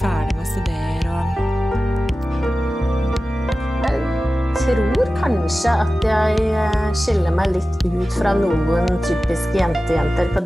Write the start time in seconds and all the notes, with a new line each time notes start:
Already playing: G1 G3 A3 A#3 G4 G5 A5 A#5
0.30 G1, kick
0.66 G1, kick
1.02 F1, kick
1.36 G1 G3 G4
1.71 G1 A#3 A#4
2.09 C2 E3 C4 D4 C5 E5 D6, kick
2.43 A#3 A#4
2.81 C2
3.13 C2 A#3 A#4, kick
3.49 C2 C4 C5, kick
3.84 E5
3.88 A#1 E4, kick
4.24 C2
4.56 C2 C4 C5
4.92 D#2 F3 G3 D#4 G4 F5 D#6, kick
5.66 D#2
6.02 D#2, kick
6.38 D#2, kick
6.73 D2, kick
7.09 D#2
7.45 D#2, kick
7.80 A#1 A#4 D6, kick
8.15 F3 A#3 D4
8.50 A#1 A#3 A#4
8.88 A#1, kick
9.03 D4 D5
9.23 A#1, kick
9.59 A1, kick
9.75 F4 F5
9.95 A#1
10.31 A#1